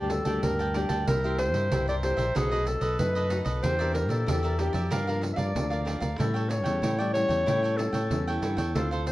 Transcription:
Already playing: fingered electric bass D2, nylon-string guitar G2 D3 G3 A#3 D4 G4, clarinet G4, cavaquinho A5
0.10 clarinet A4, muted cavaquinho stroke, pandeiro
0.25 fingered electric bass D2, nylon-string guitar D3 G3 A#3 D4 G4, cavaquinho D5 G5 A5, pandeiro
0.43 fingered electric bass D2, nylon-string guitar G2, clarinet A#4, pandeiro
0.59 cavaquinho D5 G5 A5, pandeiro
0.74 nylon-string guitar D3 G3 A#3 D4 G4, cavaquinho A#4 D5 G5 A5, pandeiro
0.89 fingered electric bass D2, cavaquinho D5 G5 A5, pandeiro
1.07 fingered electric bass C2, nylon-string guitar C3 A#3 E4 G4, cavaquinho E4 A#4 C5 E5, clarinet A#4, pandeiro
1.23 nylon-string guitar A#3 E4 G4, cavaquinho A#4 C5 E5, pandeiro
1.39 clarinet C5, muted cavaquinho stroke, pandeiro
1.54 fingered electric bass G2, cavaquinho A#4 C5 E5, pandeiro
1.71 fingered electric bass C2, nylon-string guitar G2 A#3 E4 G4, cavaquinho E4 A#4 C5 E5, pandeiro
1.87 cavaquinho A#4 C5 E5, clarinet D5, pandeiro
2.02 nylon-string guitar A#3 E4 G4, clarinet C5, pandeiro
2.17 fingered electric bass A#1, cavaquinho A#4 C5 E5, pandeiro
2.35 fingered electric bass B1, nylon-string guitar B2 A3 D#4 F#4, cavaquinho D#4 A4 B4 D#5, clarinet G#4, pandeiro
2.51 nylon-string guitar A3 D#4 F#4, cavaquinho A4 B4 D#5, pandeiro
2.66 clarinet A4, muted cavaquinho stroke, pandeiro
2.81 fingered electric bass B1, cavaquinho A4 B4 D#5, pandeiro
2.99 fingered electric bass F#2, nylon-string guitar F#2 A3 D#4 F#4, clarinet B4, pandeiro
3.15 cavaquinho A4 B4 D#5, pandeiro
3.30 nylon-string guitar A3 D#4 F#4, cavaquinho D#4 A4 B4 D#5, pandeiro
3.45 fingered electric bass B1, cavaquinho A4 B4 D#5, pandeiro
3.63 fingered electric bass E2, nylon-string guitar E3 A#3 D4 G4, cavaquinho G4 A#4 D5 E5, clarinet C5, pandeiro
3.79 nylon-string guitar A#3 D4 G4, cavaquinho A#4 D5 E5, pandeiro
3.94 clarinet A#4, muted cavaquinho stroke, pandeiro
4.09 fingered electric bass A#2, clarinet A4, cavaquinho A#4 D5 E5, pandeiro
4.26 fingered electric bass E2, nylon-string guitar E3 A#3 D4 G4, cavaquinho G4 A#4 D5 E5, pandeiro
4.43 cavaquinho A#4 D5 E5, pandeiro
4.59 nylon-string guitar A#3 D4 G4, clarinet G4, pandeiro
4.73 fingered electric bass F2, clarinet G4, cavaquinho A#4 D5 E5, pandeiro
4.90 fingered electric bass G2, nylon-string guitar G2 F3 A#3 D4, cavaquinho G4 A#4 D5 F5, clarinet A#4, pandeiro
5.07 nylon-string guitar F3 A#3 D4, cavaquinho A#4 D5 F5, pandeiro
5.22 muted cavaquinho stroke, pandeiro
5.33 cavaquinho D5 F5, clarinet D5 E5
5.38 fingered electric bass G2, cavaquinho A#4, pandeiro
5.55 fingered electric bass D2, nylon-string guitar D3 F3 A#3 D4, pandeiro
5.70 cavaquinho A#4 D5 F5, pandeiro
5.85 nylon-string guitar F3 A#3 D4, cavaquinho G4 A#4 D5 F5, pandeiro
6.00 fingered electric bass D2, cavaquinho A#4 D5 F5, pandeiro
6.18 fingered electric bass A2, nylon-string guitar A2 G3 C#4 E4, cavaquinho E4 A4 C#5 G5, clarinet A4, pandeiro
6.34 cavaquinho A4 C#5 G5, pandeiro
6.49 clarinet C#5, muted cavaquinho stroke, pandeiro
6.64 fingered electric bass E2, nylon-string guitar G3 C#4 E4, cavaquinho A4 C#5 G5, pandeiro
6.82 fingered electric bass A2, nylon-string guitar E3, cavaquinho E4 A4 C#5 G5, pandeiro
6.99 nylon-string guitar G3 C#4 E4, cavaquinho A4 C#5 G5, clarinet D5, pandeiro
7.13 nylon-string guitar G3 C#4 E4, clarinet C#5, pandeiro
7.29 fingered electric bass E2, cavaquinho A4 C#5 G5, pandeiro
7.46 fingered electric bass A2, nylon-string guitar A2 G3 C#4 E4, cavaquinho E4 A4 C#5 G5, pandeiro
7.63 cavaquinho A4 C#5 G5, pandeiro
7.77 nylon-string guitar G3 C#4 E4, clarinet A4, muted cavaquinho stroke, pandeiro
7.93 fingered electric bass A2, cavaquinho A4 C#5 G5, pandeiro
8.10 fingered electric bass E2, nylon-string guitar E3 G3 C#4 E4, pandeiro
8.28 cavaquinho A4 C#5 G5, pandeiro
8.42 fingered electric bass G2, cavaquinho E4 A4 C#5 G5, pandeiro
8.57 fingered electric bass E2, cavaquinho A4 C#5 G5, pandeiro
8.75 fingered electric bass D2, nylon-string guitar D3 A3 C4 F4, cavaquinho D4 A4 C5 F5, clarinet A4, pandeiro
8.91 cavaquinho A4 C5 F5, pandeiro
9.06 clarinet C5, muted cavaquinho stroke, pandeiro

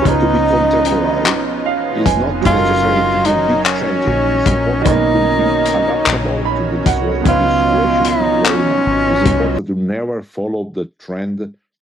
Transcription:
Already playing: analog synth pad F3 B3 C#4 D#4
0.02 fingered electric bass C#2, grand piano C#3 C#4, kick, closed hi-hat
0.06 grand piano D#4 F4, tenor saxophone D#4
0.11 grand piano B4
0.85 closed hi-hat
1.25 fingered electric bass B1, clap, closed hi-hat
1.66 grand piano F5
2.06 fingered electric bass F1, grand piano G#5, kick, closed hi-hat
2.41 grand piano F#3 C#4, analog synth pad F#3 D#4
2.45 fingered electric bass F#1, grand piano D#4 G#4, tenor saxophone F4, kick, closed hi-hat
2.51 grand piano A4
2.57 grand piano A#4
3.25 tenor saxophone D#4, closed hi-hat
3.65 tenor saxophone C#4, clap, closed hi-hat
4.07 fingered electric bass A#1
4.46 fingered electric bass A#1, kick, closed hi-hat
4.82 grand piano D#3 B3, analog synth pad F#3, tenor saxophone D#4, kick, closed hi-hat
4.86 fingered electric bass B1, grand piano C#4 D#4
4.91 grand piano A#3
5.66 closed hi-hat
6.05 fingered electric bass A#1, clap, closed hi-hat
6.45 grand piano B5
6.86 fingered electric bass C2, grand piano F#5, kick, closed hi-hat
7.22 grand piano B2 C#4, kick, closed hi-hat
7.26 fingered electric bass C#2, analog synth pad F3 D#4, grand piano D#4 F4, tenor saxophone F4
7.30 grand piano B4
8.05 tenor saxophone D#4, closed hi-hat
8.45 tenor saxophone C#4, clap, closed hi-hat
8.87 fingered electric bass G#1
9.26 fingered electric bass C2, kick, closed hi-hat

